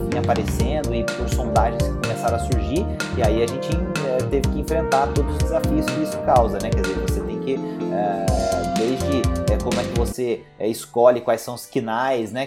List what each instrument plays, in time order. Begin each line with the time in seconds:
Already playing: analog synth pad F3 A#3 G4, fm electric piano G3 D4 F4 A#4
0.11 analog synth bass G2, fm electric piano G3 D4 F4 A#4 A#5, mid tom
0.24 mid tom
0.35 analog synth bass D2, fm electric piano G3 D4 F4 A#4 G5, floor tom
0.48 analog synth bass A1, floor tom
0.59 analog synth bass A#1, analog synth pad D3 A#3 G4, fm electric piano G3 D4 F4 A#4, kick, closed hi-hat
0.83 analog synth bass A#1, fm electric piano G3 D4 F4 A#4, soft synth lead D5, closed hi-hat
1.07 fm electric piano G3 D4 F4 A#4, cross-stick, closed hi-hat
1.20 analog synth bass C2
1.31 fm electric piano G3 D4 F4 A#4, soft synth lead D5, kick, closed hi-hat
1.44 analog synth bass D2
1.55 fm electric piano G3 D4 F4 A#4, kick, closed hi-hat
1.79 analog synth bass A#1, fm electric piano G3 D4 F4 C5, kick, closed hi-hat
2.03 analog synth bass A#2, fm electric piano G3 D4 F4 A#4, soft synth lead F5, cross-stick, closed hi-hat
2.28 analog synth bass F2, fm electric piano G3 D4 F4 A#4, closed hi-hat
2.40 analog synth bass D2
2.51 analog synth bass D#2, analog synth pad D#3 G3 F4, fm electric piano G3 D#4 F4 A#4, soft synth lead D#5, kick, closed hi-hat
2.76 analog synth bass D#2, fm electric piano G3 D#4 F4 A#4, closed hi-hat
3.00 fm electric piano G3 D#4 F4 A#4, cross-stick, closed hi-hat
3.13 analog synth bass F2
3.23 fm electric piano G3 D#4 F4 A#4, soft synth lead D5, kick, closed hi-hat
3.36 analog synth bass G2
3.47 fm electric piano G3 D#4 F4 A#4, soft synth lead C5, closed hi-hat
3.71 analog synth bass D#2, fm electric piano G3 D#4 F4 A#4, kick, closed hi-hat
3.95 analog synth bass D#3, fm electric piano G3 D#4 F4 A#4, soft synth lead A#4, cross-stick, closed hi-hat
4.20 analog synth bass A#2, fm electric piano G3 D#4 F4 G4, closed hi-hat
4.32 analog synth bass A#1
4.43 analog synth bass C2, analog synth pad C3 A#3 D#4, fm electric piano G3 C4 D#4 A#4, kick, closed hi-hat
4.67 analog synth bass C2, fm electric piano G3 C4 D#4 A#4, soft synth lead A#4, closed hi-hat
4.92 fm electric piano G3 C4 D#4 A#4, cross-stick, closed hi-hat
5.04 analog synth bass D2
5.15 fm electric piano G3 C4 D#4 A#4, soft synth lead A#4, kick, closed hi-hat
5.28 analog synth bass D#2
5.39 fm electric piano G3 C4 D#4 A#4, soft synth lead C5, kick, closed hi-hat
5.63 analog synth bass C2, fm electric piano G3 C4 D#4 F4, kick, closed hi-hat
5.77 soft synth lead D#5
5.87 analog synth bass C3, fm electric piano G3 C4 D#4 A#4, cross-stick, closed hi-hat
6.11 analog synth bass G2, fm electric piano G3 C4 D#4 A#4, soft synth lead D#5, closed hi-hat
6.24 analog synth bass F1
6.35 analog synth bass G1, analog synth pad F3 G4, fm electric piano G3 D4 F4 A#4, soft synth lead D5, kick, closed hi-hat
6.60 analog synth bass G1, fm electric piano G3 D4 F4 A#4, closed hi-hat
6.72 soft synth lead A#4, kick
6.84 fm electric piano G3 D4 F4 A#4, cross-stick, closed hi-hat
6.96 analog synth bass A#1
7.08 fm electric piano G3 D4 F4 A#4, soft synth lead A4, kick, closed hi-hat
7.20 analog synth bass C2
7.32 analog synth pad D#3 A3 F4, fm electric piano F3 C4 D#4 A4
7.56 fm electric piano F3 C4 D#4 A4
7.80 fm electric piano F3 C4 D#4 A4
8.04 fm electric piano F3 C4 D#4 A4
8.27 analog synth bass F1, analog synth pad F3 C4 G4, fm electric piano G3 C4 F4 C5, soft synth lead F5, kick, closed hi-hat, crash
8.40 closed hi-hat
8.51 analog synth bass F1, fm electric piano G3 C4 F4 C5, closed hi-hat
8.64 closed hi-hat
8.75 fm electric piano G3 C4 F4 C5, snare, closed hi-hat
8.88 closed hi-hat
8.99 analog synth bass F2, fm electric piano G3 C4 F4 C5, soft synth lead D5, closed hi-hat
9.12 closed hi-hat
9.23 analog synth bass F2, fm electric piano G3 C4 F4 C5, kick, closed hi-hat
9.36 closed hi-hat
9.47 fm electric piano G3 C4 F4 C5, soft synth lead C5, kick, closed hi-hat
9.60 analog synth bass F1, closed hi-hat
9.71 analog synth bass G1, fm electric piano G3 C4 F4 C5, snare, closed hi-hat
9.84 closed hi-hat
9.95 analog synth bass G1, analog synth pad D#3 A#3 G4, fm electric piano G3 A#3 D#4 A#4, kick, closed hi-hat
10.08 closed hi-hat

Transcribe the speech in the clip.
vinha aparecendo e por sondagens que começaram a surgir, e aí a gente eh, teve que enfrentar todos os desafios que isso causa, né? Quer dizer, você tem que, eh, desde como é que você escolhe quais são os quinais, né?